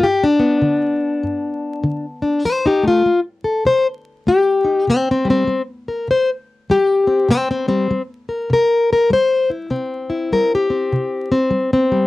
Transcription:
steel-string acoustic guitar
0.00 G2 G4
0.24 D4
0.40 B3
0.62 D3
1.23 G2
1.84 D3
2.22 D4
2.45 F3 D#4 C5
2.66 D#4 G4
2.83 A3
2.88 F4
3.06 A3
3.44 A4
3.65 C3 C5
4.27 A3 G4
4.64 D#4
4.87 C3 C4
5.11 C4
5.25 G3
5.30 C4
5.47 G3
5.88 A#4
6.08 C3 C5
6.70 G3 G4
7.07 C4
7.29 C3 C4
7.51 C4
7.68 G3 C4
7.91 G3
8.29 A#4
8.50 C3 A#4
8.93 A#4
9.10 G3 C5
9.50 E4
9.70 C3 C4
10.10 E4
10.32 G3 A#4
10.55 G4
10.70 C4
10.92 C3
11.32 C4
11.51 G3
11.73 C4
11.92 G3

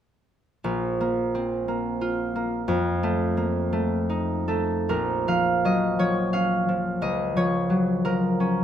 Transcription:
harp
0.64 A#1
1.01 A#3
1.35 C4
1.68 A#3
2.01 F4
2.36 A#3
2.68 F2
3.03 A3
3.37 A#3
3.73 A3
4.10 D#4
4.48 A3 A4
4.89 A#1 A#4
5.28 F3 F5
5.65 F#3 D#5
5.99 F3 C#5
6.33 C#4 F5
6.69 F3
7.02 C#2 D#5
7.36 F3 C#5
7.70 F#3
8.05 F3 A#4
8.40 C#4

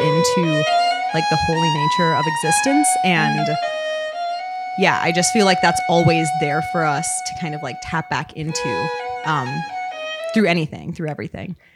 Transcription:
violin
0.00 B4
0.46 D#5
0.67 F5
0.91 F#5
1.12 G#5
1.55 A#5
1.77 B5
2.23 A#5
2.45 G#5
2.68 F#5
3.15 G#5
3.38 F5
3.62 D#5
4.14 F5
4.39 F#5
8.51 B4 G#5
8.99 F#5
9.24 A#5
9.46 G#5
9.72 F#5
9.93 D#5
10.19 E5

